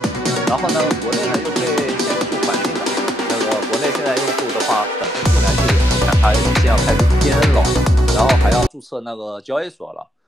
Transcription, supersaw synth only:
\new Staff \with { instrumentName = "Supersaw synth" } { \time 4/4 \key b \minor \tempo 4 = 138 <b' d''>16 fis'16 fis'16 <ais' cis''>16 fis'16 fis'16 fis'16 <d' b'>16 fis'16 fis'16 <fis' ais'>16 fis'16 fis'16 <fis' ais'>16 fis'16 fis'16 | <b' d''>16 g'16 g'16 <b' d''>16 g'16 g'16 g'16 <g' b'>16 g'16 g'16 <g' ais'>16 g'16 g'16 <g' ais'>16 g'16 g'16 | <b' d''>16 g'16 g'16 <b' d''>16 g'16 g'16 g'16 <g' e''>16 g'16 g'16 <d'' fis''>16 g'16 r4 | <d'' fis''>16 b'16 b'16 <cis'' e''>16 b'16 b'16 b'16 <b' d''>16 b'16 b'16 <ais' cis''>16 b'16 b'16 <ais' cis''>16 b'16 b'16 |
<b' d''>16 fis'16 fis'16 <ais' cis''>16 fis'16 fis'16 fis'16 <d' b'>16 fis'16 fis'16 <fis' ais'>16 fis'16 fis'16 <fis' ais'>16 fis'16 fis'16 | }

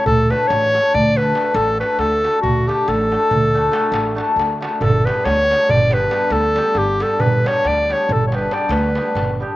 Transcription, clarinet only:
\new Staff \with { instrumentName = "Clarinet" } { \time 11/8 \key d \major \tempo 4 = 138 a'8 b'8 cis''4 d''8 b'4 a'8 b'8 a'4 | fis'8 g'8 a'1 r8 | a'8 b'8 cis''4 d''8 b'4 a'4 g'8 a'8 | b'8 cis''8 d''8 cis''8 a'16. cis''32 b'8 d''8 b'4. r8 | }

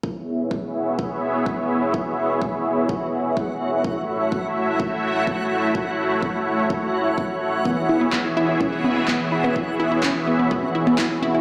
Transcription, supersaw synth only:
\new Staff \with { instrumentName = "Supersaw synth" } { \time 4/4 \key cis \minor \tempo 4 = 126 << { <b e' gis' e''>1~ | <b e' gis' e''>1 | <a e' fis' e''>1~ | <a e' fis' e''>1 |
<e b e' gis' e''>1~ | <e b e' gis' e''>1 | } \\ { cis''1~ | cis''1 | cis''1~ | cis''1~ |
cis''1~ | cis''1 | } >> }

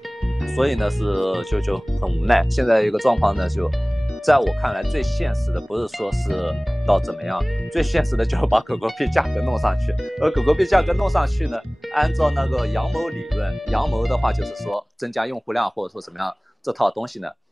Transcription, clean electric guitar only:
\new Staff \with { instrumentName = "Clean electric guitar" } { \time 4/4 \key ees \minor \tempo 4 = 81 bes'8 ges'8 aes'8. bes'4.~ bes'16 r8 | bes'8 bes'8 d''4 ees''8 d''4 r8 | f''8 ees''8 d''4 bes'4. r8 | ges''8 ees''4 ces''8 bes'8 aes'4 r8 |
bes'8 bes'8 d''8 bes'8 d''8 d''8 f''8 d''8 | }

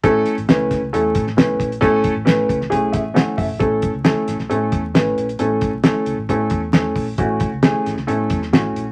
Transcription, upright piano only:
\new Staff \with { instrumentName = "Upright piano" } { \time 4/4 \key a \major \tempo 4 = 134 <a cis' e' a'>8 r8 <a cis' e' b'>8 r8 <a cis' e' a'>8 r8 <a cis' e' b'>8 r8 | <a cis' e' a'>8 r8 <a cis' e' b'>8 r8 <a cis' e' gis'>8 e''8 <a cis' e' a' fis''>8 e''8 | <a cis' e' a'>8 r8 <a cis' e' a'>8 r8 <a cis' e' a'>8 r8 <a cis' e' b'>8 r8 | <a cis' e' a'>8 r8 <a cis' e' a'>8 r8 <a cis' e' a'>8 r8 <a cis' e' a'>8 r8 |
<a cis' e' fis'>8 r8 <a cis' e' gis'>8 r8 <a cis' e' a'>8 r8 <a cis' e' fis'>8 r8 | }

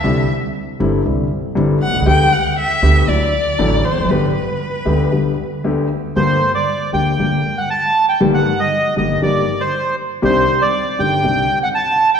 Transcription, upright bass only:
\new Staff \with { instrumentName = "Upright bass" } { \clef bass \time 4/4 \key g \major \tempo 4 = 118 c,16. r4 r32 g,,16. r32 c,16. r8 r32 g,,16. r16 b,,32 c,32 cis,32 | d,16. r4 r32 d,16. r32 d,16. r8 r32 a,,16. r16 e,,32 f,,32 fis,,32 | g,,16. r4 r32 d,16. r2 r32 | \key g \minor g,,16. r4 r32 d,16. r32 g,,16. r4. r32 |
g,,16. r4 r32 g,,16. r32 g,,16. r4. r32 | c,16. r4 r32 g,,16. r32 c,16. r4. r32 | }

